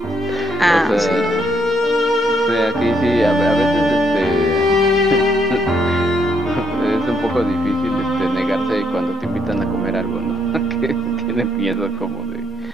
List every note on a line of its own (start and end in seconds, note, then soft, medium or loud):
0.03 2.71 G1 medium
0.03 2.72 G2 medium
0.03 0.52 G4 loud
0.49 1.21 D3 medium
0.49 0.74 F4 medium
0.72 0.93 G4 medium
0.93 1.66 F3 medium
0.93 1.40 A4 loud
1.37 2.11 A#3 medium
1.37 2.75 A#4 loud
1.83 2.56 D4 medium
2.28 2.75 A#3 medium
2.74 4.18 F1 medium
2.74 4.19 F2 medium
2.74 4.24 D4 loud
3.22 4.03 F3 medium
3.73 4.19 A3 medium
3.73 4.19 D4 medium
4.22 5.64 D#2 medium
4.22 5.70 G4 loud
4.69 5.47 G3 medium
5.16 5.63 A#3 medium
5.16 5.64 D#4 medium
5.66 7.25 F1 medium
5.66 7.26 F2 medium
5.66 6.46 F4 loud
6.18 7.06 D3 medium
6.46 6.75 D#4 medium
6.71 7.26 A#3 medium
6.71 7.03 C4 loud
6.71 7.26 D4 medium
7.01 7.31 D4 loud
7.28 9.19 F2 medium
7.28 9.22 C4 loud
7.91 8.99 D#3 medium
8.58 9.19 A3 soft
8.58 9.20 C4 medium
9.23 12.71 A#1 medium
9.23 12.71 A#3 medium
9.33 12.71 F2 medium
9.44 12.71 F3 medium
9.54 12.71 A#3 medium
9.65 12.71 D4 medium
9.75 12.71 F4 medium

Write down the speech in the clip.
ah, o sea, sí. O sea, aquí sí, a, a veces este es un poco difícil este negarse cuando te invitan a comer algo, ¿no? que tienen miedo como de,